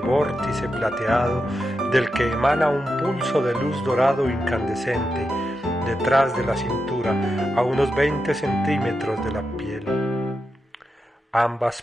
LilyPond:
<<
  \new Staff \with { instrumentName = "Grand piano" } { \time 2/4 \key c \major \tempo 4 = 85 <c'' c'''>16 <d'' d'''>16 <e'' e'''>8 <f'' f'''>16 <d'' d'''>16 <e'' e'''>16 <d'' d'''>16 | r16 <c'' c'''>16 <d'' d'''>8 <e'' e'''>16 <d'' d'''>16 <f'' f'''>8 | <e'' e'''>16 <c'' c'''>16 <d'' d'''>8 <c'' c'''>16 <b' b''>16 <c'' c'''>16 <c'' c'''>16 | r16 <f' f''>16 <g' g''>8 <a' a''>16 <g' g''>16 <b' b''>8 |
<a' a''>16 <b' b''>16 <a' a''>8 <c'' c'''>16 <a' a''>16 <b' b''>16 <a' a''>16 | <g' g''>16 <fis' fis''>16 <f' f''>8 <g' g''>16 <b' b''>16 <b' b''>16 <a' a''>16 | <g' g''>8 <f' f''>16 <g' g''>16 <b' b''>4 | <c g e' g' c'' e'' e'''>8 r4. | }
  \new Staff \with { instrumentName = "Grand piano" } { \clef bass \time 2/4 \key c \major <f,, f,>8 <c,, c,>8 <a c' f'>8 <f,, f,>8 | <g, b>8 <g b f'>8 d,8 <g b f'>8 | <c e'>8 <g c' e'>8 g,8 <g c' e'>8 | e,8 <g c' e'>8 e,8 <g c' e'>8 |
<f, a>8 <f a c'>8 c,8 <f a c'>8 | <g, c'>8 <d g c'>8 d,8 <d g c'>8 | <g, b>8 <d f d'>8 d,8 <d f d'>8 | r2 | }
>>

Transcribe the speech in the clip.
vórtice plateado del que emana un pulso de luz dorado incandescente detrás de la cintura a unos veinte centímetros de la piel. Ambas